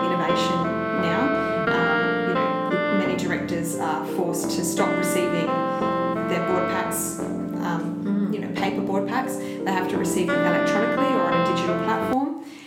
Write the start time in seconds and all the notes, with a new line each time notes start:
Already playing: C3 F3 G3 A3 C4 E4
0.28 F1 F2 C3 F3 G3 A3 C4 E4
0.64 A3
0.98 G1
1.32 E1
1.66 F1 F2 A#2 F3 G3 A3 A#3 D4
1.99 F2 A#2 F3 G3 D4 A4
2.35 C4
2.70 D4
3.04 F1 F2 C3 D#3 G3 A#3 D4
3.12 E3
3.73 G4 C5
4.08 E4 A#4
4.29 D4 G4
4.41 F1 C3 F3 G3 A3 E4
4.76 C3 F3 G3 A3 C4 D4
5.47 C4
5.80 F1 F2 C3 F3 G3 A3 C4 E4
6.15 A3
6.50 G1
6.84 E1
7.18 F1 F2 A#2 F3 G3 A3 D4
7.51 F2 A#2 F3 G3 A3 D4
8.56 F1 F2 C3 D#3 G3 A#3 D4
8.63 E3
9.25 G4 C5
9.60 E4 A#4
9.80 D4 G4
9.92 F1 C3 F3 G3 A3 E4
10.27 C3 F3 G3 A3 C4 D4
10.97 C4
11.31 F1 F2 C3 F3 G3 A3 C4 E4
11.68 A3
12.01 G1